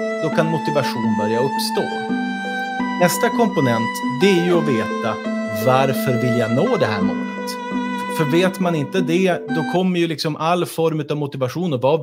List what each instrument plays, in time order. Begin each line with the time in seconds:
Already playing: kalimba A3 A4, erhu E5
0.32 kalimba A3, erhu A5
0.68 kalimba A4
0.85 kalimba A3
0.96 erhu B5
1.03 kalimba A3, erhu A5
1.21 kalimba A4
1.57 kalimba A3
1.75 erhu G5
1.92 kalimba A4
2.09 kalimba G3 B3, erhu G5
2.45 kalimba B4
2.79 kalimba G3 B3, erhu B5
3.14 kalimba B4
3.32 kalimba B3
3.48 kalimba G3, erhu B5
3.67 kalimba B4
4.03 kalimba B3
4.21 erhu G5
4.37 kalimba A4
4.54 kalimba A3, erhu C5
4.90 kalimba A4
5.24 kalimba A3, erhu E5
5.62 kalimba A4
5.80 kalimba A3
5.95 kalimba A3, erhu E5
6.15 kalimba A4
6.50 kalimba A3
6.67 erhu C5
6.84 kalimba A4
7.01 kalimba G3 B3, erhu B4
7.38 kalimba B4
7.71 kalimba G3 B3
8.09 kalimba B4
8.27 kalimba B3
8.42 kalimba G3
8.63 kalimba B4
8.98 kalimba B3
9.32 kalimba A4
9.50 kalimba B3, erhu G5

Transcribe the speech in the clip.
då kan motivation börja uppstå. Nästa komponent, det är ju att veta varför vill jag nå det här målet? För, vet man inte det, då kommer ju liksom all form av motivation att vara